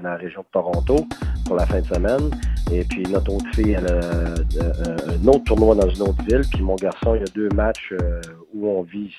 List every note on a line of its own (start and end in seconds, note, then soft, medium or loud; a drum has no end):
0.73 kick loud
0.73 tambourine medium
0.87 0.96 A1 medium
0.87 tambourine soft
0.98 closed hi-hat medium
0.98 high tom medium
1.11 closed hi-hat soft
1.11 tambourine medium
1.11 percussion blips medium
1.22 kick loud
1.22 tambourine medium
1.35 1.44 A1 medium
1.35 tambourine soft
1.46 closed hi-hat medium
1.46 high tom medium
1.59 1.68 A1 loud
1.59 tambourine medium
1.70 kick loud
1.70 tambourine medium
1.84 tambourine soft
1.94 2.06 A1 medium
1.94 closed hi-hat medium
1.94 percussion blips medium
2.08 tambourine medium
2.18 kick loud
2.18 closed hi-hat soft
2.18 tambourine medium
2.32 high tom medium
2.32 tambourine soft
2.32 percussion blips medium
2.43 2.54 A1 medium
2.43 closed hi-hat medium
2.56 2.65 E1 medium
2.56 tambourine medium
2.66 kick loud
2.66 tambourine medium
2.81 2.89 A1 medium
2.81 tambourine soft
2.91 closed hi-hat medium
2.91 high tom medium
3.05 closed hi-hat soft
3.05 tambourine medium
3.05 percussion blips medium
3.14 kick loud
3.14 tambourine medium
3.29 3.38 A1 medium
3.29 tambourine soft
3.40 closed hi-hat medium
3.40 high tom medium
3.53 3.62 A1 loud
3.53 tambourine medium
3.64 kick loud
3.64 tambourine medium
3.77 tambourine soft
3.77 percussion blips medium
3.88 3.99 A1 medium
3.88 closed hi-hat medium
4.02 tambourine medium
4.12 kick loud
4.12 closed hi-hat soft
4.12 tambourine medium
4.26 tambourine soft
4.26 percussion blips medium
4.36 4.48 A1 loud
4.36 closed hi-hat medium
4.50 4.59 E1 loud
4.50 tambourine medium
4.60 kick loud
4.60 tambourine medium
4.74 4.83 A1 loud
4.74 tambourine soft
4.85 closed hi-hat medium
4.85 high tom medium
4.98 closed hi-hat soft
4.98 tambourine medium
4.98 percussion blips medium
5.09 kick loud
5.09 tambourine medium
5.23 5.31 A1 medium
5.23 tambourine soft
5.33 closed hi-hat medium
5.33 high tom medium
5.46 5.55 A1 loud
5.46 tambourine medium
5.57 kick loud
5.57 tambourine medium
5.71 tambourine soft
5.81 5.93 A1 medium
5.81 closed hi-hat medium
5.81 percussion blips medium
5.95 tambourine medium
6.06 kick loud
6.06 closed hi-hat soft
6.06 tambourine medium
6.19 high tom medium
6.19 tambourine soft
6.19 percussion blips medium
6.30 6.41 A1 loud
6.30 closed hi-hat medium
6.43 6.52 E1 loud
6.43 tambourine medium
6.54 kick loud
6.78 closed hi-hat medium
6.92 closed hi-hat soft
7.02 kick loud
7.27 closed hi-hat medium
7.51 kick loud
7.75 closed hi-hat medium
7.99 kick loud
7.99 closed hi-hat soft
8.23 closed hi-hat medium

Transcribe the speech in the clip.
dans la région de Toronto pour la fin de semaine. Et puis notre autre fille, elle a euh, un autre tournoi dans une autre ville. Puis mon garçon, il y a deux matchs où on vit